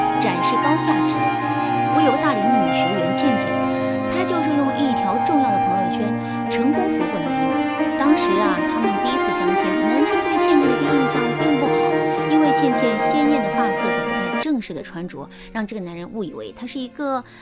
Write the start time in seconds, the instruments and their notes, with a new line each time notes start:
Already playing: viola D#4, violin G#4
0.00 violin G#5
0.11 cello C3, violin G#5
0.36 viola D#4, violin F4 C6
0.63 cello C3, violin A#5
0.87 viola D#4, violin F4 G#5
1.14 cello A#2, viola D4, violin F4 G5
1.41 viola D4, violin F4 G#5
1.65 cello A#2, violin G5
1.90 viola D4, violin F4
2.05 violin F5
2.16 cello C3, violin D#5
2.42 viola C4, violin D#4 G5
2.67 cello C3, violin F5
2.93 viola C4, violin D#4 D#5
3.19 cello G#2, viola C4, violin F4 D5
3.44 viola C4, violin F4
3.62 violin C5
3.75 cello G#2, violin D#5
4.01 viola C4, violin F4
4.15 violin F5
4.29 cello A#2, violin G#5
4.56 viola A#3, violin D#4
4.83 cello A#2, violin G5
5.12 viola A#3, violin D#4
5.38 cello A#2, viola A#3, violin D4
5.67 viola A#3, violin D4
5.93 cello A#2
6.20 viola A#3, violin D4
6.45 violin A#3, cello A#3, viola A#3
6.72 violin D#4, cello D#4, viola D#4
6.99 cello D4, violin D4, viola D4
7.25 cello C4, violin C4, viola C4
7.51 violin D4, cello D4, viola D4
7.77 violin D#4, cello D#4, viola D#4
8.04 violin F4, cello F4, viola F4
8.43 violin D4, cello D4, viola D4
8.56 violin D#4, cello D#4, viola D#4
8.82 violin G4, cello G4, viola G4
9.07 violin F4, cello F4, viola F4
9.46 violin G4, cello G4, viola G4
9.58 violin D#4, cello D#4, viola D#4
9.97 violin G#4, cello G#4, viola G#4
10.09 violin G4, cello G4, viola G4
10.35 cello F4, violin F4, viola F4
10.60 viola D3, cello D4, violin A#4 F5
10.85 viola D3, cello G4, violin A#4 F5
11.12 viola D3, cello F4, violin A#4 F5
11.37 viola D3, cello D#4, violin A#4 F5
11.65 viola D#3, cello F4, violin A#4 G5
11.91 viola D#3, cello D#4, violin A#4 G5
12.16 viola D#3, cello G4, violin A#4 G5
12.43 viola D#3, cello A#4, violin A#4 G5
12.70 viola A#3, cello C5, violin D#5 G5
12.97 viola A#3, violin D#5 G5
13.23 viola A#3, cello A#4, violin D#5 G5
13.51 viola A#3, violin D#5 G5
13.77 viola A#3, violin D5 F5
14.06 viola A#3, violin D5 F5
14.32 viola A#3, violin D5 F5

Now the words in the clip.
展示高价值。我有个大龄女学员倩倩，她就是用一条重要的朋友圈成功俘获男友的。当时啊，他们第一次相亲，男生对倩倩的第一印象并不好，因为倩倩鲜艳的发色和不太正式的穿着，让这个男人误以为她是一个